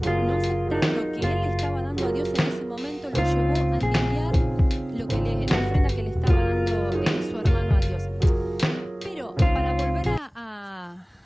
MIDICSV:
0, 0, Header, 1, 6, 480
1, 0, Start_track
1, 0, Tempo, 779221
1, 26, Time_signature, 4, 2, 24, 8
1, 6273, End_track
2, 0, Start_track
2, 0, Title_t, "Clean electric guitar"
2, 0, Program_c, 0, 27
2, 45, Note_on_c, 0, 65, 100
2, 410, Note_off_c, 0, 65, 0
2, 440, Note_on_c, 0, 63, 68
2, 735, Note_off_c, 0, 63, 0
2, 762, Note_on_c, 0, 65, 70
2, 1129, Note_off_c, 0, 65, 0
2, 1960, Note_on_c, 0, 65, 99
2, 2327, Note_off_c, 0, 65, 0
2, 2359, Note_on_c, 0, 68, 74
2, 3369, Note_off_c, 0, 68, 0
2, 3406, Note_on_c, 0, 66, 75
2, 3613, Note_off_c, 0, 66, 0
2, 3880, Note_on_c, 0, 65, 95
2, 4280, Note_off_c, 0, 65, 0
2, 4280, Note_on_c, 0, 63, 69
2, 4601, Note_off_c, 0, 63, 0
2, 4601, Note_on_c, 0, 65, 73
2, 4968, Note_off_c, 0, 65, 0
2, 5802, Note_on_c, 0, 65, 104
2, 6168, Note_off_c, 0, 65, 0
2, 6198, Note_on_c, 0, 68, 77
2, 6273, Note_off_c, 0, 68, 0
2, 6273, End_track
3, 0, Start_track
3, 0, Title_t, "Felt piano"
3, 0, Program_c, 1, 0
3, 0, Control_c, 1, 64, 127
3, 11, Note_on_c, 1, 54, 84
3, 19, Note_on_c, 1, 65, 89
3, 33, Note_on_c, 1, 68, 96
3, 35, Control_c, 1, 64, 0
3, 46, Note_on_c, 1, 70, 98
3, 159, Control_c, 1, 64, 127
3, 390, Note_off_c, 1, 54, 0
3, 394, Note_off_c, 1, 65, 0
3, 401, Note_off_c, 1, 68, 0
3, 407, Note_off_c, 1, 70, 0
3, 411, Note_on_c, 1, 54, 73
3, 423, Note_on_c, 1, 65, 65
3, 434, Note_on_c, 1, 68, 64
3, 447, Note_on_c, 1, 70, 81
3, 718, Note_off_c, 1, 54, 0
3, 727, Note_on_c, 1, 54, 74
3, 729, Note_off_c, 1, 65, 0
3, 737, Note_off_c, 1, 68, 0
3, 738, Note_on_c, 1, 65, 66
3, 743, Note_off_c, 1, 70, 0
3, 750, Note_on_c, 1, 68, 64
3, 762, Note_on_c, 1, 70, 67
3, 1198, Note_off_c, 1, 54, 0
3, 1204, Note_off_c, 1, 65, 0
3, 1209, Note_off_c, 1, 68, 0
3, 1211, Note_on_c, 1, 54, 84
3, 1215, Note_off_c, 1, 70, 0
3, 1223, Note_on_c, 1, 65, 78
3, 1234, Note_on_c, 1, 68, 68
3, 1246, Note_on_c, 1, 70, 99
3, 1911, Note_off_c, 1, 54, 0
3, 1917, Note_off_c, 1, 65, 0
3, 1922, Note_off_c, 1, 68, 0
3, 1927, Note_on_c, 1, 49, 93
3, 1928, Note_off_c, 1, 70, 0
3, 1938, Note_on_c, 1, 60, 86
3, 1949, Note_on_c, 1, 63, 87
3, 1954, Control_c, 1, 64, 0
3, 1961, Note_on_c, 1, 65, 99
3, 2073, Control_c, 1, 64, 127
3, 2629, Note_off_c, 1, 49, 0
3, 2634, Note_off_c, 1, 60, 0
3, 2640, Note_off_c, 1, 63, 0
3, 2645, Note_off_c, 1, 65, 0
3, 2647, Note_on_c, 1, 49, 70
3, 2656, Note_on_c, 1, 60, 62
3, 2669, Note_on_c, 1, 63, 63
3, 2678, Note_on_c, 1, 65, 79
3, 3118, Note_off_c, 1, 49, 0
3, 3123, Note_off_c, 1, 60, 0
3, 3128, Note_on_c, 1, 49, 74
3, 3129, Note_off_c, 1, 63, 0
3, 3134, Note_off_c, 1, 65, 0
3, 3138, Note_on_c, 1, 60, 71
3, 3150, Note_on_c, 1, 63, 71
3, 3162, Note_on_c, 1, 65, 85
3, 3368, Note_on_c, 1, 55, 78
3, 3377, Note_off_c, 1, 49, 0
3, 3379, Note_on_c, 1, 66, 71
3, 3382, Note_off_c, 1, 60, 0
3, 3388, Note_off_c, 1, 63, 0
3, 3393, Control_c, 1, 64, 0
3, 3393, Note_on_c, 1, 69, 68
3, 3394, Note_off_c, 1, 65, 0
3, 3402, Note_on_c, 1, 71, 83
3, 3485, Control_c, 1, 64, 127
3, 3839, Note_off_c, 1, 55, 0
3, 3844, Note_off_c, 1, 66, 0
3, 3848, Note_on_c, 1, 54, 88
3, 3851, Note_off_c, 1, 69, 0
3, 3855, Note_off_c, 1, 71, 0
3, 3858, Note_on_c, 1, 65, 87
3, 3869, Note_on_c, 1, 68, 87
3, 3874, Control_c, 1, 64, 0
3, 3883, Note_on_c, 1, 69, 87
3, 3919, Note_on_c, 1, 70, 112
3, 3927, Note_off_c, 1, 69, 0
3, 3984, Control_c, 1, 64, 127
3, 4228, Note_off_c, 1, 54, 0
3, 4233, Note_off_c, 1, 65, 0
3, 4239, Note_off_c, 1, 68, 0
3, 4249, Note_on_c, 1, 54, 75
3, 4261, Note_on_c, 1, 65, 67
3, 4264, Note_off_c, 1, 70, 0
3, 4273, Note_on_c, 1, 68, 72
3, 4285, Note_on_c, 1, 73, 80
3, 4563, Note_off_c, 1, 54, 0
3, 4571, Note_off_c, 1, 65, 0
3, 4572, Note_on_c, 1, 54, 60
3, 4576, Note_off_c, 1, 68, 0
3, 4582, Note_on_c, 1, 65, 68
3, 4583, Note_off_c, 1, 73, 0
3, 4595, Note_on_c, 1, 68, 55
3, 4606, Note_on_c, 1, 70, 77
3, 5040, Note_off_c, 1, 54, 0
3, 5046, Note_off_c, 1, 65, 0
3, 5052, Note_off_c, 1, 68, 0
3, 5052, Note_on_c, 1, 54, 86
3, 5057, Note_off_c, 1, 70, 0
3, 5062, Note_on_c, 1, 65, 76
3, 5073, Note_on_c, 1, 68, 81
3, 5086, Note_on_c, 1, 70, 88
3, 5751, Note_off_c, 1, 54, 0
3, 5756, Note_off_c, 1, 65, 0
3, 5762, Note_off_c, 1, 68, 0
3, 5768, Note_off_c, 1, 70, 0
3, 5769, Note_on_c, 1, 49, 98
3, 5780, Note_on_c, 1, 60, 85
3, 5791, Note_on_c, 1, 63, 85
3, 5794, Control_c, 1, 64, 0
3, 5804, Note_on_c, 1, 65, 113
3, 5898, Control_c, 1, 64, 127
3, 6273, Note_off_c, 1, 49, 0
3, 6273, Note_off_c, 1, 60, 0
3, 6273, Note_off_c, 1, 63, 0
3, 6273, Note_off_c, 1, 65, 0
3, 6273, End_track
4, 0, Start_track
4, 0, Title_t, "Fingered electric bass"
4, 0, Program_c, 2, 33
4, 34, Note_on_c, 2, 30, 99
4, 485, Note_off_c, 2, 30, 0
4, 754, Note_on_c, 2, 30, 91
4, 1445, Note_off_c, 2, 30, 0
4, 1950, Note_on_c, 2, 37, 110
4, 2322, Note_off_c, 2, 37, 0
4, 2349, Note_on_c, 2, 34, 86
4, 2802, Note_off_c, 2, 34, 0
4, 3151, Note_on_c, 2, 32, 83
4, 3374, Note_off_c, 2, 32, 0
4, 3393, Note_on_c, 2, 31, 98
4, 3764, Note_off_c, 2, 31, 0
4, 3790, Note_on_c, 2, 28, 91
4, 3864, Note_off_c, 2, 28, 0
4, 3872, Note_on_c, 2, 30, 106
4, 4324, Note_off_c, 2, 30, 0
4, 4595, Note_on_c, 2, 30, 94
4, 5286, Note_off_c, 2, 30, 0
4, 5793, Note_on_c, 2, 37, 117
4, 6164, Note_off_c, 2, 37, 0
4, 6192, Note_on_c, 2, 34, 89
4, 6273, Note_off_c, 2, 34, 0
4, 6273, End_track
5, 0, Start_track
5, 0, Title_t, "Muted fingered electric bass strokes"
5, 3068, Note_on_c, 9, 29, 43
5, 3130, Note_off_c, 9, 29, 0
5, 6273, End_track
6, 0, Start_track
6, 0, Title_t, "Drums"
6, 21, Note_on_c, 9, 42, 75
6, 82, Note_off_c, 9, 42, 0
6, 269, Note_on_c, 9, 42, 62
6, 330, Note_off_c, 9, 42, 0
6, 507, Note_on_c, 9, 38, 103
6, 509, Note_on_c, 9, 42, 75
6, 512, Note_on_c, 9, 26, 69
6, 569, Note_off_c, 9, 38, 0
6, 570, Note_off_c, 9, 42, 0
6, 574, Note_off_c, 9, 26, 0
6, 753, Note_on_c, 9, 42, 67
6, 815, Note_off_c, 9, 42, 0
6, 978, Note_on_c, 9, 42, 74
6, 1040, Note_off_c, 9, 42, 0
6, 1220, Note_on_c, 9, 42, 81
6, 1282, Note_off_c, 9, 42, 0
6, 1388, Note_on_c, 9, 42, 33
6, 1450, Note_off_c, 9, 42, 0
6, 1451, Note_on_c, 9, 42, 80
6, 1471, Note_on_c, 9, 38, 116
6, 1478, Note_on_c, 9, 26, 69
6, 1513, Note_off_c, 9, 42, 0
6, 1532, Note_off_c, 9, 38, 0
6, 1540, Note_off_c, 9, 26, 0
6, 1710, Note_on_c, 9, 46, 46
6, 1771, Note_off_c, 9, 46, 0
6, 1941, Note_on_c, 9, 42, 79
6, 2002, Note_off_c, 9, 42, 0
6, 2189, Note_on_c, 9, 42, 61
6, 2250, Note_off_c, 9, 42, 0
6, 2344, Note_on_c, 9, 42, 36
6, 2405, Note_off_c, 9, 42, 0
6, 2429, Note_on_c, 9, 26, 65
6, 2431, Note_on_c, 9, 38, 105
6, 2432, Note_on_c, 9, 42, 77
6, 2490, Note_off_c, 9, 26, 0
6, 2492, Note_off_c, 9, 38, 0
6, 2494, Note_off_c, 9, 42, 0
6, 2671, Note_on_c, 9, 36, 86
6, 2674, Note_on_c, 9, 42, 71
6, 2732, Note_off_c, 9, 36, 0
6, 2735, Note_off_c, 9, 42, 0
6, 2828, Note_on_c, 9, 36, 94
6, 2890, Note_off_c, 9, 36, 0
6, 2900, Note_on_c, 9, 42, 71
6, 2961, Note_off_c, 9, 42, 0
6, 3142, Note_on_c, 9, 42, 79
6, 3203, Note_off_c, 9, 42, 0
6, 3374, Note_on_c, 9, 42, 78
6, 3393, Note_on_c, 9, 38, 111
6, 3395, Note_on_c, 9, 26, 64
6, 3435, Note_off_c, 9, 42, 0
6, 3455, Note_off_c, 9, 38, 0
6, 3457, Note_off_c, 9, 26, 0
6, 3542, Note_on_c, 9, 36, 92
6, 3604, Note_off_c, 9, 36, 0
6, 3629, Note_on_c, 9, 42, 63
6, 3690, Note_off_c, 9, 42, 0
6, 3862, Note_on_c, 9, 42, 79
6, 3867, Note_on_c, 9, 36, 117
6, 3924, Note_off_c, 9, 42, 0
6, 3928, Note_off_c, 9, 36, 0
6, 4109, Note_on_c, 9, 42, 63
6, 4171, Note_off_c, 9, 42, 0
6, 4261, Note_on_c, 9, 42, 35
6, 4323, Note_off_c, 9, 42, 0
6, 4351, Note_on_c, 9, 38, 114
6, 4352, Note_on_c, 9, 42, 77
6, 4353, Note_on_c, 9, 26, 70
6, 4412, Note_off_c, 9, 38, 0
6, 4414, Note_off_c, 9, 42, 0
6, 4415, Note_off_c, 9, 26, 0
6, 4591, Note_on_c, 9, 36, 85
6, 4593, Note_on_c, 9, 42, 69
6, 4652, Note_off_c, 9, 36, 0
6, 4655, Note_off_c, 9, 42, 0
6, 4748, Note_on_c, 9, 36, 95
6, 4809, Note_off_c, 9, 36, 0
6, 4817, Note_on_c, 9, 42, 72
6, 4879, Note_off_c, 9, 42, 0
6, 5063, Note_on_c, 9, 42, 80
6, 5071, Note_on_c, 9, 36, 94
6, 5124, Note_off_c, 9, 42, 0
6, 5132, Note_off_c, 9, 36, 0
6, 5295, Note_on_c, 9, 42, 86
6, 5315, Note_on_c, 9, 38, 110
6, 5318, Note_on_c, 9, 26, 70
6, 5357, Note_off_c, 9, 42, 0
6, 5376, Note_off_c, 9, 38, 0
6, 5380, Note_off_c, 9, 26, 0
6, 5553, Note_on_c, 9, 42, 66
6, 5615, Note_off_c, 9, 42, 0
6, 5785, Note_on_c, 9, 42, 78
6, 5789, Note_on_c, 9, 36, 120
6, 5846, Note_off_c, 9, 42, 0
6, 5850, Note_off_c, 9, 36, 0
6, 6030, Note_on_c, 9, 42, 61
6, 6092, Note_off_c, 9, 42, 0
6, 6184, Note_on_c, 9, 42, 34
6, 6245, Note_off_c, 9, 42, 0
6, 6273, End_track
0, 0, End_of_file